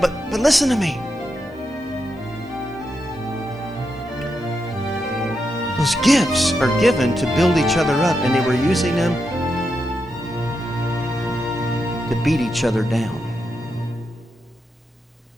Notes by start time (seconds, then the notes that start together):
Already playing: F1 F2 A#2 A#3 D4 F4 G4 D5 G5
0.24 D2 C4 F4 A4 A5
0.40 F4 F5
0.56 G1 G2 G4 G5
0.88 A#1 A#2 A#3 C4 D#4 G4 C5
1.20 G1 G2 F4 F5
1.36 D4 D5
1.52 D#2 C4 D#4 G4 A#4 D#5
1.85 G1 G2 G4
2.16 A1 A2 C4 F4 F5
2.48 A#1 A#2 G4 G5
2.80 C2 C3 A3 C4 A4 A5
3.12 A1 A2 G4 G5
3.44 A#1 A#2 A#3 D4 F4
3.76 C2 C3 F4 A4 F5
4.07 D2 D3 A#3 D4 F4 A#4 D5
4.39 A#1 A#2 F4 F5
4.70 G1 G2 A#3 D4 G4 D5 G5
5.03 A1 A2 C5
5.33 A#1 A#2 D4 A#4 A#5
5.66 G1 G2 D5
5.97 D#2 G3 C4 D#4 C5 D#5 C6
6.28 F1 F2 D#5 D#6
6.45 D5 D6
6.60 A1 A2 G3 D#4 C5 C6
6.92 G1 G2 A#4
7.24 F1 F2 A3 F4 A4 F5
7.57 A1 A2 G4 G5
7.89 G1 G2 A#3 D4 G4 A4 A5
7.93 A#3
8.23 A#1 A#2 G4 G5
8.41 D#4 D#5
8.57 F1 F2 A#3 D4 D5
8.95 A#1 A#2
9.12 F4 F5
9.29 F1 F2 C4 D#4 F4 A4 C5 A5
9.70 C2
10.08 A#1 A#2 A#3 D4 F4 A#4 A#5
10.18 A#2
10.24 A#2
10.31 A#2
10.37 A#2
10.44 A#2
10.51 A#2
10.57 A#2
10.64 A#2
10.70 A#2
10.77 A#2
10.84 A#2
10.90 A#2
10.96 A#2
11.03 A#2
11.09 A#2
11.16 A#2
11.22 A#2
11.29 A#2
11.35 A#2
11.42 A#2
11.48 A#2
11.54 A#2
11.61 A#2
11.67 A#2
11.74 A#2
11.80 A#2
11.87 A#2
11.93 A#2
12.00 A#2
12.06 A#2
12.12 A#2
12.19 A#2
12.26 A#2
12.32 A#2
12.38 A#2
12.45 A#2
12.52 A#2
12.59 A#2
12.65 A#2
12.72 A#2
12.78 A#2
12.85 A#2
12.92 A#2
12.98 A#2
13.04 A#2
13.10 A#2
13.17 A#2
13.24 A#2
13.30 A#2
13.37 A#2
13.43 A#2
13.49 A#2
13.55 A#2
13.62 A#2
13.68 A#2
13.74 A#2